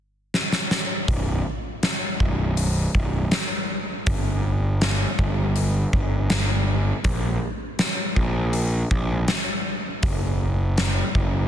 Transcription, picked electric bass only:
1.08 1.41 B0 medium
2.20 2.86 B0 medium
2.95 3.28 B0 medium
4.07 5.05 G1 medium
5.19 5.84 G1 medium
5.93 6.92 G1 medium
7.05 7.38 A#1 medium
8.16 8.82 A#1 medium
8.91 9.24 A#1 medium
10.03 11.02 F#1 medium
11.15 11.47 F#1 medium

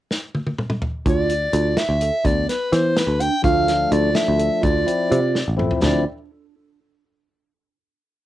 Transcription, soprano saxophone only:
1.09 1.79 D5 medium
1.78 2.27 E5 medium
2.26 2.48 D5 medium
2.49 2.74 B4 medium
2.73 2.99 C5 medium
2.98 3.23 B4 medium
3.21 3.44 G5 medium
3.44 3.94 F5 medium
3.93 4.17 D5 medium
4.15 4.65 E5 medium
4.64 5.59 D5 medium
5.82 6.05 D5 medium

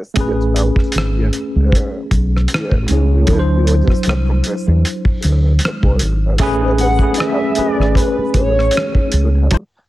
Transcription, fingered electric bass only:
0.17 0.69 A1 medium
0.76 muted fingered electric bass stroke soft
0.95 1.28 G#1 medium
1.56 1.70 C#2 medium
2.12 2.45 B1 medium
2.72 2.87 A1 medium
2.90 3.23 C#2 medium
3.28 3.80 D2 medium
4.07 4.40 C2 medium
4.67 4.82 E2 medium
5.24 5.57 D2 medium
5.84 5.99 C2 medium
6.02 6.35 G#1 medium
6.40 7.07 A1 medium
7.58 muted fingered electric bass stroke soft
7.79 7.94 G#1 medium
8.18 muted fingered electric bass stroke soft
8.35 8.68 A1 medium
9.13 9.47 C#2 medium
9.52 9.57 D2 medium

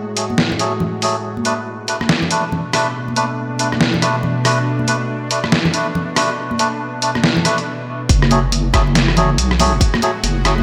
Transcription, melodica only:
0.16 0.25 F#3 medium
0.16 0.25 A3 medium
0.16 0.25 G#4 medium
0.59 0.73 F#3 medium
0.59 0.73 A3 medium
0.59 0.73 G#4 medium
1.02 1.16 F#3 loud
1.02 1.16 A3 medium
1.02 1.16 G#4 loud
1.45 1.54 A3 medium
1.45 1.54 D4 medium
1.45 1.54 B4 loud
1.88 1.96 A3 medium
1.88 1.96 D4 medium
1.88 1.96 B4 medium
2.31 2.44 A3 medium
2.31 2.44 D4 medium
2.31 2.44 B4 medium
2.74 2.87 A3 loud
2.74 2.87 D4 medium
2.74 2.87 B4 loud
3.16 3.25 A3 medium
3.16 3.25 D4 medium
3.16 3.25 B4 loud
3.59 3.68 A3 medium
3.59 3.68 D4 medium
3.59 3.68 B4 medium
4.02 4.16 A3 medium
4.02 4.16 D4 medium
4.02 4.16 B4 medium
4.45 4.58 A3 loud
4.45 4.58 D4 medium
4.45 4.58 B4 loud
4.88 4.96 A3 loud
4.88 4.96 D4 medium
4.88 4.96 B4 loud
5.31 5.39 A3 medium
5.31 5.39 D4 medium
5.31 5.39 B4 medium
5.73 5.87 A3 medium
5.73 5.87 D4 medium
5.73 5.87 B4 medium
6.16 6.30 A3 medium
6.16 6.30 D4 medium
6.16 6.30 B4 loud
6.59 6.68 A3 medium
6.59 6.68 D4 medium
6.59 6.68 B4 loud
7.02 7.11 A3 medium
7.02 7.11 D4 medium
7.02 7.11 B4 medium
7.45 7.58 A3 medium
7.45 7.58 D4 medium
7.45 7.58 B4 medium
8.31 8.39 F#3 loud
8.31 8.39 A3 medium
8.31 8.39 G#4 loud
8.74 8.82 F#3 medium
8.74 8.82 A3 medium
8.74 8.82 G#4 medium
9.17 9.30 F#3 medium
9.17 9.30 A3 medium
9.17 9.30 G#4 medium
9.60 9.73 F#3 loud
9.60 9.73 A3 medium
9.60 9.73 G#4 loud
10.03 10.11 F#3 medium
10.03 10.11 A3 medium
10.03 10.11 G#4 loud
10.45 10.54 F#3 medium
10.45 10.54 A3 medium
10.45 10.54 G#4 medium

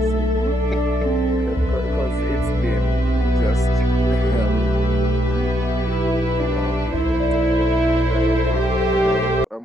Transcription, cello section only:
0.00 0.49 A3 soft
0.49 1.03 D4 medium
1.03 1.57 C4 soft
1.84 2.61 D4 medium
2.66 3.19 C4 soft
3.20 4.27 B3 medium
4.27 5.34 A3 medium
5.35 5.88 B3 medium
5.88 6.40 E4 medium
6.41 6.94 D4 medium
6.94 8.55 E4 medium
8.56 9.44 G4 medium

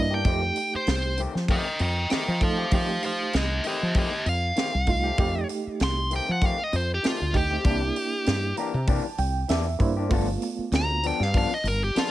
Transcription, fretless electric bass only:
0.00 0.22 G2 medium
0.25 0.50 F2 loud
0.74 muted fretless electric bass stroke soft
0.87 1.25 C2 medium
1.35 1.60 F3 medium
1.80 2.04 F2 medium
2.12 muted fretless electric bass stroke soft
2.28 2.63 F3 medium
2.72 2.96 F3 medium
3.34 3.59 C2 loud
3.83 4.07 F3 medium
4.26 4.51 F2 medium
4.74 5.10 C2 medium
5.18 5.43 F2 medium
5.67 muted fretless electric bass stroke soft
5.81 6.19 C2 loud
6.29 6.53 F3 medium
6.73 6.97 F2 loud
7.05 muted fretless electric bass stroke soft
7.21 7.57 D2 medium
7.64 7.89 C2 loud
8.27 8.52 G2 loud
8.74 8.99 C3 medium
9.18 9.43 C2 loud
9.49 9.77 E2 medium
9.80 10.08 G2 medium
10.11 10.36 G1 loud
10.58 muted fretless electric bass stroke soft
10.72 11.11 D2 medium
11.20 11.45 G2 medium
11.64 11.89 G1 loud

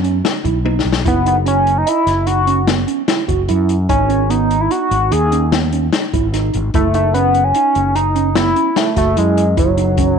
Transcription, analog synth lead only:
1.08 1.26 B3 medium
1.08 1.26 F#5 medium
1.27 1.36 B3 medium
1.27 1.36 F#5 medium
1.48 1.79 C#4 medium
1.48 1.79 G#5 medium
1.78 1.90 D#4 medium
1.78 1.90 A#5 medium
1.88 2.28 E4 loud
1.88 2.28 B5 loud
2.26 2.68 F#4 medium
2.26 2.68 C#6 medium
3.89 4.31 C#4 medium
3.89 4.31 G#5 medium
4.30 4.62 D#4 medium
4.30 4.62 A#5 medium
4.61 4.73 E4 medium
4.61 4.73 B5 medium
4.71 5.13 F#4 loud
4.71 5.13 C#6 loud
5.12 5.52 G#4 loud
5.12 5.52 D#6 loud
6.75 6.93 A3 medium
6.75 6.93 E5 medium
6.95 7.13 A3 medium
6.95 7.13 E5 medium
7.14 7.45 B3 loud
7.14 7.45 F#5 loud
7.44 7.97 C#4 loud
7.44 7.97 G#5 loud
7.95 8.35 D#4 loud
7.95 8.35 A#5 loud
8.36 8.79 E4 loud
8.36 8.79 B5 loud
8.77 8.97 A3 medium
8.77 8.97 E5 medium
8.98 9.16 A3 medium
8.98 9.16 E5 medium
9.18 9.56 G#3 medium
9.18 9.56 D#5 medium
9.59 10.19 F#3 loud
9.59 10.19 C#5 loud

